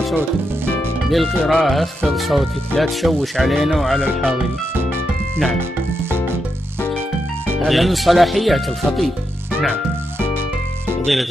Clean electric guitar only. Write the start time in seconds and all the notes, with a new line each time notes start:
Already playing: E5
0.67 D5
1.01 D5
1.18 F5
1.53 D5
1.69 C5
2.03 A#4
2.20 A#4
3.40 D5
3.56 D5
3.90 F5
4.24 D5
4.58 E5
4.92 D5
5.09 C5
5.44 A4
6.96 G5
7.13 G5
7.29 A#5
7.47 G5
7.98 G5
8.49 F5
9.51 F5
10.19 D5
10.36 D5
10.53 C5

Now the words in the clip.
صوتك. بالقراءة اخفض صوتك لا تشوش علينا وعلى الحاضرين. نعم. هذا من صلاحيات الخطيب. نعم. فضيلة